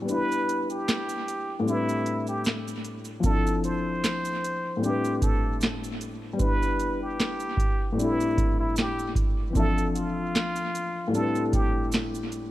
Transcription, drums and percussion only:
0.08 shaker
0.32 shaker
0.49 closed hi-hat, shaker
0.70 shaker
0.88 snare, clap, shaker
1.09 shaker
1.28 closed hi-hat, shaker
1.68 shaker
1.89 shaker
2.06 closed hi-hat, shaker
2.27 shaker
2.45 snare, clap, shaker
2.68 shaker
2.85 closed hi-hat, shaker
3.05 shaker
3.23 kick, shaker
3.47 shaker
3.64 closed hi-hat, shaker
4.04 snare, clap, shaker
4.25 shaker
4.44 closed hi-hat, shaker
4.83 shaker
5.04 shaker
5.22 kick, closed hi-hat, shaker
5.61 snare, clap, shaker
5.84 shaker
6.01 closed hi-hat, shaker
6.39 kick, shaker
6.63 shaker
6.80 closed hi-hat, shaker
7.20 snare, clap, shaker
7.40 shaker
7.57 kick, closed hi-hat, shaker
7.99 shaker
8.20 shaker
8.38 kick, closed hi-hat, shaker
8.76 snare, clap, shaker
8.99 shaker
9.15 kick, closed hi-hat, shaker
9.55 kick, shaker
9.78 shaker
9.96 closed hi-hat, shaker
10.35 snare, clap, shaker
10.56 shaker
10.75 closed hi-hat, shaker
11.14 shaker
11.35 shaker
11.53 kick, closed hi-hat, shaker
11.92 snare, clap, shaker
12.15 shaker
12.32 closed hi-hat, shaker

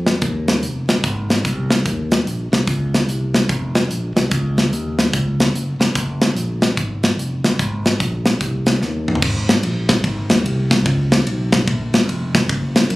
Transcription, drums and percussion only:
0.07 snare, closed hi-hat
0.22 kick, closed hi-hat
0.48 snare, closed hi-hat
0.63 closed hi-hat
0.89 snare, closed hi-hat
1.04 kick, closed hi-hat
1.30 snare, closed hi-hat
1.45 kick, closed hi-hat
1.71 snare, closed hi-hat
1.86 kick, closed hi-hat
2.12 snare, closed hi-hat
2.27 closed hi-hat
2.53 snare, closed hi-hat
2.67 kick, closed hi-hat
2.94 snare, closed hi-hat
3.09 closed hi-hat
3.34 snare, closed hi-hat
3.49 kick, closed hi-hat
3.75 snare, closed hi-hat
3.91 closed hi-hat
4.17 snare, closed hi-hat
4.31 kick, closed hi-hat
4.58 snare, closed hi-hat
4.73 closed hi-hat
4.99 snare, closed hi-hat
5.13 kick, closed hi-hat
5.40 snare, closed hi-hat
5.55 closed hi-hat
5.81 snare, closed hi-hat
5.95 kick, closed hi-hat
6.21 snare, closed hi-hat
6.37 closed hi-hat
6.62 snare, closed hi-hat
6.77 kick, closed hi-hat
7.03 snare, closed hi-hat
7.19 closed hi-hat
7.44 snare, closed hi-hat
7.59 kick, closed hi-hat
7.86 snare, closed hi-hat
8.00 kick, closed hi-hat
8.26 snare, closed hi-hat
8.41 kick, closed hi-hat
8.66 snare, closed hi-hat
8.82 snare
9.08 mid tom
9.15 floor tom
9.22 kick, crash
9.49 snare, ride
9.63 ride
9.89 kick, snare, ride
10.04 kick, ride
10.30 snare, ride
10.46 ride
10.71 kick, snare, ride
10.86 kick, ride
11.12 snare, ride
11.27 ride
11.52 kick, snare, ride
11.68 kick, ride
11.94 snare, ride
12.09 ride
12.35 kick, snare, ride
12.49 kick, ride
12.76 snare, ride
12.90 ride

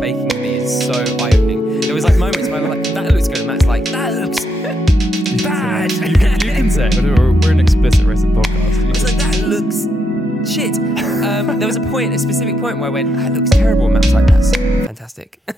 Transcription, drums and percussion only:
0.30 finger snap, closed hi-hat
0.81 closed hi-hat
0.93 closed hi-hat
1.06 closed hi-hat
1.19 closed hi-hat
1.32 kick, closed hi-hat
1.82 closed hi-hat
2.08 kick
2.33 finger snap, closed hi-hat
2.84 closed hi-hat
3.10 kick
3.35 closed hi-hat
3.60 kick
3.86 closed hi-hat
4.37 finger snap, closed hi-hat
4.88 kick, closed hi-hat
5.00 closed hi-hat
5.13 closed hi-hat
5.26 closed hi-hat
5.39 closed hi-hat
5.89 closed hi-hat
6.15 kick
6.40 finger snap, closed hi-hat
6.92 closed hi-hat
7.17 kick
7.42 closed hi-hat
7.67 kick
7.93 kick, closed hi-hat
8.44 finger snap, closed hi-hat
8.94 closed hi-hat
9.07 closed hi-hat
9.20 closed hi-hat
9.33 closed hi-hat
13.52 kick, closed hi-hat
14.03 closed hi-hat
14.28 kick
14.53 finger snap, closed hi-hat

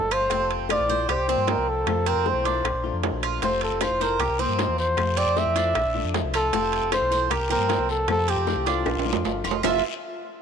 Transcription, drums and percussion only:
0.11 high bongo, high timbale, claves
0.30 high bongo, high timbale
0.51 high timbale
0.69 high bongo, high timbale, low timbale, claves
1.09 high bongo, high timbale, claves
1.48 high bongo, low bongo, high timbale, low timbale
1.87 high bongo, high timbale, claves
2.06 high bongo, high timbale
2.26 high bongo, low timbale
2.45 high bongo, high timbale
2.65 high bongo, high timbale, claves
3.03 high bongo, low bongo, high timbale, low timbale
3.23 high bongo, high timbale, claves
3.42 high bongo, high timbale, long guiro
3.61 high timbale
3.81 high bongo, high timbale, low timbale, short guiro, claves
4.01 short guiro
4.20 high bongo, high timbale, long guiro, claves
4.59 high bongo, low bongo, high timbale, low timbale, short guiro
4.78 short guiro
4.97 high bongo, high timbale, long guiro, claves
5.17 high bongo, high timbale
5.37 high bongo, low timbale, short guiro
5.56 high timbale, short guiro
5.75 high bongo, high timbale, long guiro, claves
6.14 high bongo, low bongo, high timbale, low timbale, short guiro
6.34 high bongo, high timbale, short guiro, claves
6.53 high bongo, high timbale, long guiro
6.73 high timbale
6.92 high bongo, high timbale, low timbale, short guiro, claves
7.12 short guiro
7.31 high bongo, high timbale, long guiro, claves
7.69 high bongo, low bongo, high timbale, low timbale, short guiro
7.89 short guiro
8.08 high bongo, high timbale, long guiro, claves
8.28 high bongo, high timbale
8.47 high bongo, low timbale, short guiro
8.66 high bongo, high timbale, short guiro
8.86 high bongo, high timbale, long guiro, claves
8.99 high timbale
9.05 low bongo
9.13 low timbale
9.25 low timbale, short guiro
9.44 low bongo, short guiro, claves
9.51 low timbale
9.63 low bongo, low timbale, long guiro, claves

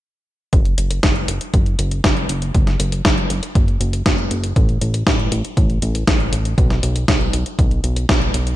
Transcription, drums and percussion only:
0.53 kick, closed hi-hat
0.65 closed hi-hat
0.78 closed hi-hat
0.91 closed hi-hat
1.03 kick, snare, closed hi-hat
1.16 closed hi-hat
1.28 closed hi-hat
1.41 closed hi-hat
1.54 kick, closed hi-hat
1.66 closed hi-hat
1.79 closed hi-hat
1.91 closed hi-hat
2.04 kick, snare, closed hi-hat
2.17 closed hi-hat
2.29 closed hi-hat
2.42 closed hi-hat
2.54 kick, closed hi-hat
2.67 snare, closed hi-hat
2.80 closed hi-hat
2.92 closed hi-hat
3.05 kick, snare, closed hi-hat
3.18 closed hi-hat
3.30 closed hi-hat
3.43 closed hi-hat
3.55 kick, closed hi-hat
3.68 closed hi-hat
3.81 closed hi-hat
3.93 closed hi-hat
4.06 kick, snare, closed hi-hat
4.18 closed hi-hat
4.31 closed hi-hat
4.44 closed hi-hat
4.56 kick, closed hi-hat
4.69 closed hi-hat
4.81 closed hi-hat
4.94 closed hi-hat
5.07 kick, snare, closed hi-hat
5.19 closed hi-hat
5.32 closed hi-hat
5.45 closed hi-hat
5.57 kick, closed hi-hat
5.70 closed hi-hat
5.82 closed hi-hat
5.95 closed hi-hat
6.07 kick, snare, closed hi-hat
6.20 closed hi-hat
6.33 closed hi-hat
6.45 closed hi-hat
6.58 kick, closed hi-hat
6.70 snare, closed hi-hat
6.83 closed hi-hat
6.96 closed hi-hat
7.08 kick, snare, closed hi-hat
7.21 closed hi-hat
7.33 closed hi-hat
7.46 closed hi-hat
7.59 kick, closed hi-hat
7.71 closed hi-hat
7.84 closed hi-hat
7.96 closed hi-hat
8.09 kick, snare, closed hi-hat
8.22 closed hi-hat
8.34 closed hi-hat
8.47 closed hi-hat

